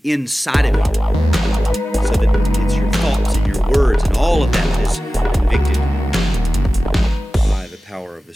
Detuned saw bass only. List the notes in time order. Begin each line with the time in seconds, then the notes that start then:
1.14 D#2
2.34 F#1
3.34 G#1
4.34 A#1
5.54 C#2
6.14 F#1
6.34 D#1
6.54 F#1
6.74 E1